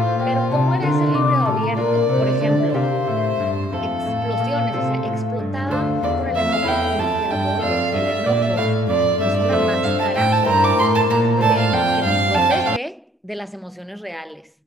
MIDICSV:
0, 0, Header, 1, 5, 480
1, 0, Start_track
1, 0, Key_signature, -1, "major"
1, 0, Tempo, 633580
1, 1342, Time_signature, 6, 3, 24, 8
1, 1827, Tempo, 657174
1, 4237, Key_signature, -1, "minor"
1, 4707, Tempo, 630915
1, 9583, End_track
2, 0, Start_track
2, 0, Title_t, "Violin"
2, 0, Program_c, 0, 40
2, 0, Note_on_c, 0, 65, 60
2, 608, Note_off_c, 0, 65, 0
2, 622, Note_on_c, 0, 65, 51
2, 1328, Note_off_c, 0, 65, 0
2, 1342, Note_on_c, 0, 74, 59
2, 2051, Note_off_c, 0, 74, 0
2, 2063, Note_on_c, 0, 72, 61
2, 2789, Note_on_c, 0, 69, 48
2, 2800, Note_off_c, 0, 72, 0
2, 3880, Note_off_c, 0, 69, 0
2, 4237, Note_on_c, 0, 72, 59
2, 4295, Note_off_c, 0, 72, 0
2, 4473, Note_on_c, 0, 74, 55
2, 4531, Note_off_c, 0, 74, 0
2, 4706, Note_on_c, 0, 76, 75
2, 4834, Note_on_c, 0, 77, 68
2, 4846, Note_off_c, 0, 76, 0
2, 4948, Note_on_c, 0, 79, 67
2, 4960, Note_off_c, 0, 77, 0
2, 5192, Note_on_c, 0, 81, 65
2, 5203, Note_off_c, 0, 79, 0
2, 5429, Note_on_c, 0, 79, 69
2, 5440, Note_off_c, 0, 81, 0
2, 5664, Note_off_c, 0, 79, 0
2, 5668, Note_on_c, 0, 77, 62
2, 5905, Note_off_c, 0, 77, 0
2, 5916, Note_on_c, 0, 76, 71
2, 6155, Note_on_c, 0, 74, 72
2, 6166, Note_off_c, 0, 76, 0
2, 6274, Note_on_c, 0, 76, 66
2, 6286, Note_off_c, 0, 74, 0
2, 6387, Note_off_c, 0, 76, 0
2, 6392, Note_on_c, 0, 77, 73
2, 6453, Note_off_c, 0, 77, 0
2, 6629, Note_on_c, 0, 74, 74
2, 6868, Note_off_c, 0, 74, 0
2, 6873, Note_on_c, 0, 76, 73
2, 6992, Note_off_c, 0, 76, 0
2, 6997, Note_on_c, 0, 74, 76
2, 7115, Note_on_c, 0, 76, 74
2, 7126, Note_off_c, 0, 74, 0
2, 7355, Note_on_c, 0, 77, 64
2, 7366, Note_off_c, 0, 76, 0
2, 7473, Note_off_c, 0, 77, 0
2, 7477, Note_on_c, 0, 81, 74
2, 7526, Note_off_c, 0, 81, 0
2, 7598, Note_on_c, 0, 79, 85
2, 7723, Note_on_c, 0, 81, 80
2, 7735, Note_off_c, 0, 79, 0
2, 7836, Note_off_c, 0, 81, 0
2, 7840, Note_on_c, 0, 82, 81
2, 7966, Note_on_c, 0, 86, 76
2, 7978, Note_off_c, 0, 82, 0
2, 8080, Note_off_c, 0, 86, 0
2, 8084, Note_on_c, 0, 84, 81
2, 8131, Note_off_c, 0, 84, 0
2, 8203, Note_on_c, 0, 81, 84
2, 8250, Note_off_c, 0, 81, 0
2, 8319, Note_on_c, 0, 82, 72
2, 8379, Note_off_c, 0, 82, 0
2, 8557, Note_on_c, 0, 81, 87
2, 8671, Note_off_c, 0, 81, 0
2, 8680, Note_on_c, 0, 77, 76
2, 8796, Note_on_c, 0, 79, 88
2, 8808, Note_off_c, 0, 77, 0
2, 9026, Note_off_c, 0, 79, 0
2, 9031, Note_on_c, 0, 77, 89
2, 9264, Note_on_c, 0, 81, 93
2, 9276, Note_off_c, 0, 77, 0
2, 9387, Note_on_c, 0, 79, 81
2, 9399, Note_off_c, 0, 81, 0
2, 9502, Note_on_c, 0, 77, 82
2, 9514, Note_off_c, 0, 79, 0
2, 9583, Note_off_c, 0, 77, 0
2, 9583, End_track
3, 0, Start_track
3, 0, Title_t, "Flute"
3, 0, Program_c, 1, 73
3, 0, Note_on_c, 1, 77, 67
3, 147, Note_off_c, 1, 77, 0
3, 153, Note_on_c, 1, 79, 73
3, 381, Note_off_c, 1, 79, 0
3, 391, Note_on_c, 1, 81, 64
3, 514, Note_on_c, 1, 82, 65
3, 525, Note_off_c, 1, 81, 0
3, 623, Note_off_c, 1, 82, 0
3, 627, Note_on_c, 1, 84, 75
3, 871, Note_on_c, 1, 86, 87
3, 883, Note_off_c, 1, 84, 0
3, 1106, Note_on_c, 1, 81, 76
3, 1117, Note_off_c, 1, 86, 0
3, 1237, Note_on_c, 1, 82, 63
3, 1249, Note_off_c, 1, 81, 0
3, 1347, Note_off_c, 1, 82, 0
3, 1351, Note_on_c, 1, 70, 65
3, 1583, Note_off_c, 1, 70, 0
3, 1595, Note_on_c, 1, 72, 61
3, 1828, Note_off_c, 1, 72, 0
3, 1841, Note_on_c, 1, 74, 64
3, 1950, Note_off_c, 1, 74, 0
3, 1961, Note_on_c, 1, 76, 55
3, 2005, Note_off_c, 1, 76, 0
3, 2070, Note_on_c, 1, 77, 61
3, 2312, Note_on_c, 1, 76, 70
3, 2323, Note_off_c, 1, 77, 0
3, 2622, Note_off_c, 1, 76, 0
3, 2786, Note_on_c, 1, 77, 53
3, 3969, Note_off_c, 1, 77, 0
3, 4238, Note_on_c, 1, 77, 65
3, 4957, Note_on_c, 1, 76, 58
3, 4969, Note_off_c, 1, 77, 0
3, 5677, Note_on_c, 1, 74, 59
3, 5688, Note_off_c, 1, 76, 0
3, 6390, Note_off_c, 1, 74, 0
3, 6395, Note_on_c, 1, 69, 55
3, 7103, Note_off_c, 1, 69, 0
3, 7112, Note_on_c, 1, 72, 60
3, 7834, Note_on_c, 1, 70, 66
3, 7846, Note_off_c, 1, 72, 0
3, 8551, Note_off_c, 1, 70, 0
3, 8557, Note_on_c, 1, 74, 70
3, 9048, Note_off_c, 1, 74, 0
3, 9268, Note_on_c, 1, 72, 57
3, 9583, Note_off_c, 1, 72, 0
3, 9583, End_track
4, 0, Start_track
4, 0, Title_t, "Lute"
4, 0, Program_c, 2, 24
4, 0, Note_on_c, 2, 45, 42
4, 0, Note_on_c, 2, 60, 36
4, 0, Note_on_c, 2, 65, 36
4, 0, Note_on_c, 2, 72, 34
4, 123, Note_off_c, 2, 45, 0
4, 149, Note_on_c, 2, 46, 49
4, 361, Note_off_c, 2, 46, 0
4, 390, Note_on_c, 2, 48, 49
4, 591, Note_off_c, 2, 60, 0
4, 594, Note_off_c, 2, 65, 0
4, 597, Note_off_c, 2, 72, 0
4, 601, Note_off_c, 2, 48, 0
4, 621, Note_on_c, 2, 50, 49
4, 625, Note_on_c, 2, 62, 38
4, 628, Note_on_c, 2, 65, 40
4, 633, Note_on_c, 2, 70, 40
4, 837, Note_off_c, 2, 50, 0
4, 866, Note_on_c, 2, 48, 43
4, 1080, Note_off_c, 2, 48, 0
4, 1103, Note_on_c, 2, 45, 49
4, 1312, Note_off_c, 2, 62, 0
4, 1315, Note_off_c, 2, 65, 0
4, 1317, Note_off_c, 2, 70, 0
4, 1318, Note_off_c, 2, 45, 0
4, 1339, Note_on_c, 2, 46, 39
4, 1342, Note_on_c, 2, 62, 30
4, 1347, Note_on_c, 2, 65, 30
4, 1350, Note_on_c, 2, 70, 31
4, 1558, Note_off_c, 2, 46, 0
4, 1584, Note_on_c, 2, 48, 44
4, 1803, Note_off_c, 2, 48, 0
4, 1823, Note_on_c, 2, 50, 44
4, 2035, Note_off_c, 2, 62, 0
4, 2038, Note_off_c, 2, 65, 0
4, 2039, Note_off_c, 2, 50, 0
4, 2039, Note_off_c, 2, 70, 0
4, 2065, Note_on_c, 2, 48, 45
4, 2067, Note_on_c, 2, 60, 34
4, 2070, Note_on_c, 2, 67, 36
4, 2074, Note_on_c, 2, 70, 33
4, 2281, Note_off_c, 2, 48, 0
4, 2307, Note_on_c, 2, 45, 36
4, 2523, Note_off_c, 2, 45, 0
4, 2549, Note_on_c, 2, 43, 43
4, 2759, Note_off_c, 2, 60, 0
4, 2762, Note_off_c, 2, 67, 0
4, 2763, Note_off_c, 2, 70, 0
4, 2766, Note_off_c, 2, 43, 0
4, 2786, Note_on_c, 2, 41, 36
4, 3006, Note_off_c, 2, 41, 0
4, 3031, Note_on_c, 2, 45, 42
4, 3249, Note_off_c, 2, 45, 0
4, 3277, Note_on_c, 2, 46, 41
4, 3494, Note_off_c, 2, 46, 0
4, 3518, Note_on_c, 2, 48, 42
4, 3521, Note_on_c, 2, 60, 33
4, 3524, Note_on_c, 2, 69, 37
4, 3526, Note_on_c, 2, 65, 34
4, 3736, Note_off_c, 2, 48, 0
4, 3758, Note_on_c, 2, 45, 42
4, 3972, Note_off_c, 2, 60, 0
4, 3975, Note_off_c, 2, 45, 0
4, 4003, Note_on_c, 2, 43, 38
4, 4205, Note_on_c, 2, 62, 34
4, 4207, Note_off_c, 2, 65, 0
4, 4211, Note_off_c, 2, 69, 0
4, 4215, Note_off_c, 2, 43, 0
4, 4216, Note_on_c, 2, 65, 33
4, 4227, Note_on_c, 2, 69, 35
4, 4237, Note_on_c, 2, 38, 39
4, 4448, Note_off_c, 2, 38, 0
4, 4470, Note_on_c, 2, 40, 44
4, 4681, Note_off_c, 2, 40, 0
4, 4706, Note_on_c, 2, 41, 46
4, 4907, Note_off_c, 2, 62, 0
4, 4910, Note_on_c, 2, 61, 44
4, 4916, Note_off_c, 2, 65, 0
4, 4922, Note_off_c, 2, 69, 0
4, 4922, Note_on_c, 2, 64, 43
4, 4925, Note_off_c, 2, 41, 0
4, 4936, Note_on_c, 2, 69, 43
4, 4945, Note_on_c, 2, 40, 50
4, 5164, Note_off_c, 2, 40, 0
4, 5187, Note_on_c, 2, 41, 43
4, 5405, Note_off_c, 2, 41, 0
4, 5428, Note_on_c, 2, 43, 47
4, 5629, Note_off_c, 2, 61, 0
4, 5632, Note_off_c, 2, 64, 0
4, 5635, Note_on_c, 2, 62, 38
4, 5636, Note_off_c, 2, 69, 0
4, 5645, Note_off_c, 2, 43, 0
4, 5646, Note_on_c, 2, 69, 40
4, 5669, Note_on_c, 2, 41, 45
4, 5886, Note_off_c, 2, 41, 0
4, 5909, Note_on_c, 2, 43, 47
4, 6127, Note_off_c, 2, 43, 0
4, 6155, Note_on_c, 2, 46, 46
4, 6370, Note_off_c, 2, 46, 0
4, 6396, Note_on_c, 2, 45, 49
4, 6610, Note_off_c, 2, 45, 0
4, 6643, Note_on_c, 2, 41, 49
4, 6856, Note_off_c, 2, 41, 0
4, 6879, Note_on_c, 2, 43, 52
4, 7068, Note_off_c, 2, 62, 0
4, 7073, Note_off_c, 2, 69, 0
4, 7088, Note_on_c, 2, 60, 39
4, 7095, Note_off_c, 2, 43, 0
4, 7100, Note_on_c, 2, 65, 42
4, 7110, Note_on_c, 2, 69, 36
4, 7123, Note_on_c, 2, 41, 43
4, 7337, Note_off_c, 2, 60, 0
4, 7338, Note_off_c, 2, 41, 0
4, 7361, Note_on_c, 2, 43, 46
4, 7577, Note_off_c, 2, 43, 0
4, 7601, Note_on_c, 2, 45, 51
4, 7808, Note_on_c, 2, 60, 45
4, 7810, Note_off_c, 2, 65, 0
4, 7815, Note_off_c, 2, 69, 0
4, 7816, Note_on_c, 2, 64, 46
4, 7817, Note_off_c, 2, 45, 0
4, 7830, Note_on_c, 2, 72, 49
4, 7840, Note_on_c, 2, 43, 53
4, 8055, Note_off_c, 2, 43, 0
4, 8056, Note_off_c, 2, 60, 0
4, 8082, Note_on_c, 2, 45, 45
4, 8295, Note_off_c, 2, 45, 0
4, 8320, Note_on_c, 2, 46, 56
4, 8521, Note_off_c, 2, 64, 0
4, 8523, Note_on_c, 2, 60, 41
4, 8528, Note_off_c, 2, 72, 0
4, 8532, Note_off_c, 2, 46, 0
4, 8535, Note_on_c, 2, 65, 45
4, 8546, Note_on_c, 2, 72, 41
4, 8557, Note_on_c, 2, 45, 53
4, 8769, Note_off_c, 2, 45, 0
4, 8798, Note_on_c, 2, 41, 51
4, 9009, Note_off_c, 2, 41, 0
4, 9035, Note_on_c, 2, 43, 52
4, 9246, Note_off_c, 2, 43, 0
4, 9270, Note_on_c, 2, 41, 57
4, 9483, Note_off_c, 2, 41, 0
4, 9505, Note_on_c, 2, 45, 52
4, 9583, Note_off_c, 2, 45, 0
4, 9583, Note_off_c, 2, 60, 0
4, 9583, Note_off_c, 2, 65, 0
4, 9583, Note_off_c, 2, 72, 0
4, 9583, End_track
5, 0, Start_track
5, 0, Title_t, "Cello"
5, 0, Program_c, 3, 42
5, 0, Note_on_c, 3, 45, 56
5, 138, Note_off_c, 3, 45, 0
5, 144, Note_on_c, 3, 46, 55
5, 381, Note_on_c, 3, 48, 62
5, 393, Note_off_c, 3, 46, 0
5, 616, Note_off_c, 3, 48, 0
5, 620, Note_on_c, 3, 50, 57
5, 864, Note_on_c, 3, 48, 52
5, 875, Note_off_c, 3, 50, 0
5, 1099, Note_on_c, 3, 45, 52
5, 1111, Note_off_c, 3, 48, 0
5, 1339, Note_on_c, 3, 46, 60
5, 1350, Note_off_c, 3, 45, 0
5, 1577, Note_off_c, 3, 46, 0
5, 1582, Note_on_c, 3, 48, 57
5, 1821, Note_off_c, 3, 48, 0
5, 1824, Note_on_c, 3, 50, 52
5, 2059, Note_off_c, 3, 50, 0
5, 2064, Note_on_c, 3, 48, 54
5, 2122, Note_off_c, 3, 48, 0
5, 2305, Note_on_c, 3, 45, 43
5, 2538, Note_off_c, 3, 45, 0
5, 2542, Note_on_c, 3, 43, 43
5, 2781, Note_off_c, 3, 43, 0
5, 2785, Note_on_c, 3, 41, 48
5, 3031, Note_on_c, 3, 45, 46
5, 3042, Note_off_c, 3, 41, 0
5, 3271, Note_on_c, 3, 46, 44
5, 3282, Note_off_c, 3, 45, 0
5, 3508, Note_off_c, 3, 46, 0
5, 3512, Note_on_c, 3, 48, 51
5, 3751, Note_off_c, 3, 48, 0
5, 3759, Note_on_c, 3, 45, 43
5, 4001, Note_on_c, 3, 43, 45
5, 4012, Note_off_c, 3, 45, 0
5, 4231, Note_off_c, 3, 43, 0
5, 4236, Note_on_c, 3, 38, 55
5, 4454, Note_off_c, 3, 38, 0
5, 4470, Note_on_c, 3, 40, 54
5, 4697, Note_off_c, 3, 40, 0
5, 4701, Note_on_c, 3, 41, 54
5, 4942, Note_off_c, 3, 41, 0
5, 4951, Note_on_c, 3, 40, 54
5, 5184, Note_off_c, 3, 40, 0
5, 5189, Note_on_c, 3, 41, 50
5, 5249, Note_off_c, 3, 41, 0
5, 5433, Note_on_c, 3, 43, 53
5, 5667, Note_off_c, 3, 43, 0
5, 5671, Note_on_c, 3, 41, 57
5, 5903, Note_off_c, 3, 41, 0
5, 5907, Note_on_c, 3, 43, 51
5, 5968, Note_off_c, 3, 43, 0
5, 6152, Note_on_c, 3, 46, 55
5, 6382, Note_off_c, 3, 46, 0
5, 6387, Note_on_c, 3, 45, 60
5, 6631, Note_on_c, 3, 41, 56
5, 6642, Note_off_c, 3, 45, 0
5, 6865, Note_off_c, 3, 41, 0
5, 6870, Note_on_c, 3, 43, 59
5, 7115, Note_on_c, 3, 41, 66
5, 7126, Note_off_c, 3, 43, 0
5, 7354, Note_off_c, 3, 41, 0
5, 7359, Note_on_c, 3, 43, 58
5, 7420, Note_off_c, 3, 43, 0
5, 7600, Note_on_c, 3, 45, 58
5, 7835, Note_off_c, 3, 45, 0
5, 7839, Note_on_c, 3, 43, 67
5, 8071, Note_off_c, 3, 43, 0
5, 8076, Note_on_c, 3, 45, 61
5, 8311, Note_off_c, 3, 45, 0
5, 8316, Note_on_c, 3, 46, 61
5, 8545, Note_off_c, 3, 46, 0
5, 8549, Note_on_c, 3, 45, 67
5, 8790, Note_on_c, 3, 41, 63
5, 8802, Note_off_c, 3, 45, 0
5, 9026, Note_on_c, 3, 43, 64
5, 9037, Note_off_c, 3, 41, 0
5, 9257, Note_off_c, 3, 43, 0
5, 9262, Note_on_c, 3, 41, 62
5, 9323, Note_off_c, 3, 41, 0
5, 9501, Note_on_c, 3, 45, 59
5, 9583, Note_off_c, 3, 45, 0
5, 9583, End_track
0, 0, End_of_file